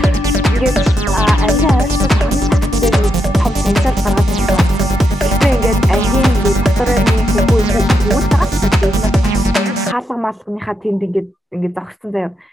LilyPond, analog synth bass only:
\new Staff \with { instrumentName = "Analog synth bass" } { \clef bass \time 4/4 \key g \phrygian \tempo 4 = 145 r16 g,,16 g,,16 g,,16 r16 g,,16 g,,16 g,,16 r16 g,,16 g,,16 g,,16 r16 g,,16 g,,16 g,,16 | r16 g,,16 g,,16 g,,16 r16 g,,16 g,,16 g,,16 r16 g,,16 g,,16 g,,16 r16 aes,,16 g,,16 g,,16 | r16 g,,16 g,,16 g,,16 r16 g,,16 g,,16 g,,16 r16 g,,16 g,,16 g,,16 r16 g,,16 g,,16 g,,16 | r16 g,,16 g,,16 g,,16 r16 g,,16 g,,16 g,,16 r16 g,,16 g,,16 g,,16 r16 g,,16 g,,16 g,,16 |
r16 g,,16 g,,16 g,,16 r16 g,,16 g,,16 g,,16 r16 g,,16 g,,16 g,,16 r16 g,,16 g,,16 g,,16 | r16 g,,16 g,,16 g,,16 r16 g,,16 g,,16 g,,16 r16 g,,16 g,,16 g,,16 r4 | }